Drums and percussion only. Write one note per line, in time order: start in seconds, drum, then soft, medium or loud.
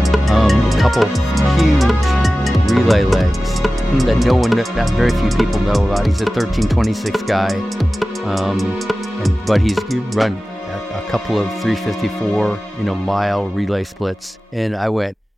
0.05 closed hi-hat medium
0.14 cross-stick loud
0.27 closed hi-hat soft
0.27 claves soft
0.49 closed hi-hat medium
0.49 claves medium
0.72 closed hi-hat soft
0.79 kick loud
0.79 claves medium
0.93 closed hi-hat medium
1.02 cross-stick loud
1.15 kick medium
1.15 closed hi-hat soft
1.37 closed hi-hat medium
1.59 closed hi-hat soft
1.81 closed hi-hat medium
1.89 cross-stick loud
2.03 closed hi-hat soft
2.03 claves soft
2.24 kick loud
2.24 closed hi-hat medium
2.24 claves medium
2.46 closed hi-hat soft
2.46 claves medium
2.55 kick loud
2.68 closed hi-hat medium
2.77 cross-stick medium
2.90 kick medium
2.90 cross-stick medium
2.90 closed hi-hat soft
3.12 cross-stick medium
3.12 closed hi-hat medium
3.21 kick loud
3.34 closed hi-hat soft
3.56 closed hi-hat medium
3.64 cross-stick loud
3.78 closed hi-hat soft
4.00 closed hi-hat medium
4.22 closed hi-hat soft
4.30 kick loud
4.43 closed hi-hat medium
4.52 cross-stick loud
4.65 closed hi-hat soft
4.87 closed hi-hat medium
5.09 closed hi-hat soft
5.31 closed hi-hat medium
5.39 cross-stick loud
5.53 closed hi-hat soft
5.75 kick loud
5.75 closed hi-hat medium
5.96 closed hi-hat soft
6.05 kick loud
6.18 closed hi-hat medium
6.27 cross-stick loud
6.40 closed hi-hat soft
6.62 closed hi-hat medium
6.71 kick loud
6.84 closed hi-hat soft
7.06 closed hi-hat medium
7.14 cross-stick loud
7.28 closed hi-hat soft
7.49 closed hi-hat medium
7.72 closed hi-hat soft
7.80 kick loud
7.94 closed hi-hat medium
8.02 cross-stick loud
8.15 closed hi-hat soft
8.37 closed hi-hat medium
8.59 closed hi-hat soft
8.81 closed hi-hat soft
8.90 cross-stick loud
9.03 closed hi-hat soft
9.25 kick loud
9.25 closed hi-hat soft
9.47 closed hi-hat soft
9.55 kick loud
9.69 closed hi-hat soft
9.77 cross-stick loud
9.91 closed hi-hat soft
10.12 closed hi-hat soft
10.21 snare medium
10.21 clap medium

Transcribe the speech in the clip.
Um, a couple huge relay legs that no one, not very few people know about. He's a thirteen twenty six guy, um, and but he's run a, a couple of three fifty four, you know, mile relay splits, and I went,